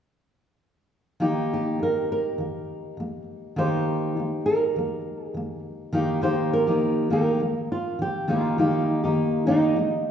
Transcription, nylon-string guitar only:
1.54 1.82 G4 medium
1.83 2.11 A#4 medium
2.12 3.54 A#4 medium
3.59 4.45 C5 medium
4.46 5.24 A#4 medium
5.24 5.60 G#4 medium
6.23 6.53 C5 medium
6.53 7.11 A#4 medium
7.13 7.71 A#4 medium
7.72 8.01 F4 medium
8.02 8.28 G4 medium
8.31 8.91 F4 medium
8.91 9.14 D#4 medium
9.47 10.11 D#4 medium

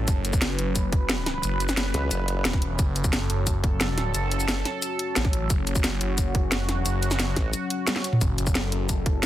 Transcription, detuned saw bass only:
0.08 0.57 F#1 loud
0.59 1.42 F#1 loud
1.43 1.93 F#1 loud
2.45 2.78 E1 loud
2.79 3.28 F#1 loud
3.30 4.13 F#1 loud
4.15 4.64 F#1 loud
5.16 5.49 A1 loud
5.50 6.00 F#1 loud
6.01 6.60 F#1 loud
6.60 6.84 F1 loud
6.86 7.35 F#1 loud
8.21 8.71 F#1 loud
8.72 9.25 F#1 loud

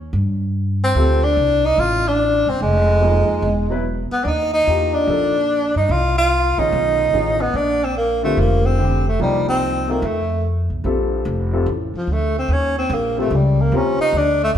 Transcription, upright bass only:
0.13 0.91 G2 medium
0.95 1.34 D2 medium
1.36 1.75 C2 medium
1.78 2.42 A1 medium
2.46 2.59 E1 medium
2.60 3.24 F1 medium
3.29 muted upright bass stroke soft
3.42 4.07 E1 medium
4.11 muted upright bass stroke soft
4.25 4.63 D#2 medium
4.67 5.05 E2 medium
5.07 5.72 A#1 medium
5.76 5.88 G2 medium
5.89 6.54 C2 medium
6.58 6.71 A#1 medium
6.72 7.11 B1 medium
7.13 7.52 A1 medium
7.54 8.33 A#1 medium
8.37 9.16 F1 medium
9.20 9.98 C2 medium
10.02 10.66 F2 medium
10.70 10.83 B1 medium
10.84 11.24 A#1 medium
11.25 11.65 F1 medium
11.66 11.92 A1 medium
11.94 muted upright bass stroke soft
12.07 12.47 D2 medium
12.48 12.89 D#2 medium
12.90 13.30 A#1 loud
13.30 13.71 C#2 medium
13.72 13.97 D#2 medium
14.00 muted upright bass stroke soft
14.13 14.53 D2 medium

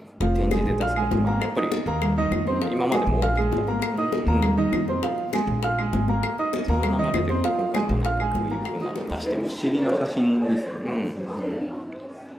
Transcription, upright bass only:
0.20 0.63 F1 medium
0.66 1.08 A#1 medium
1.11 1.38 G#1 medium
1.86 2.28 D#2 medium
2.31 2.58 F2 medium
3.07 3.49 A#1 medium
3.52 3.79 G#1 medium
4.27 4.69 D#2 medium
4.72 4.99 F2 medium
5.47 5.90 A#1 medium
5.93 6.20 G#1 medium
6.68 7.11 D#2 medium
7.14 7.40 F2 medium
7.89 8.32 A#1 medium
8.35 8.62 G#1 medium
9.11 9.53 D#2 medium
9.56 9.83 D#2 medium

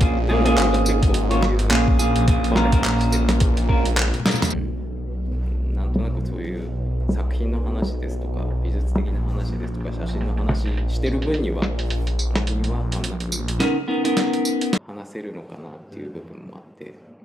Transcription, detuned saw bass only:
0.01 0.56 A#1 medium
0.58 1.13 G#1 medium
1.15 1.70 G#1 medium
1.71 2.14 A#1 loud
2.16 2.54 A#1 medium
2.56 3.39 A#1 loud
3.41 3.83 A#1 loud
3.86 4.12 A#1 loud
4.55 9.05 B1 medium
9.07 13.58 A#1 medium

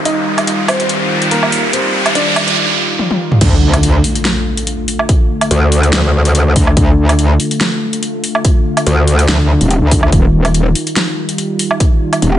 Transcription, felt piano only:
0.05 0.61 D#4 medium
0.05 0.61 D#5 loud
0.68 1.24 C4 medium
0.68 1.24 C5 loud
1.31 1.62 A#3 medium
1.31 1.62 A#4 medium
1.73 2.04 C4 medium
1.73 2.04 C5 medium
2.15 2.57 D4 medium
2.15 2.57 D5 medium

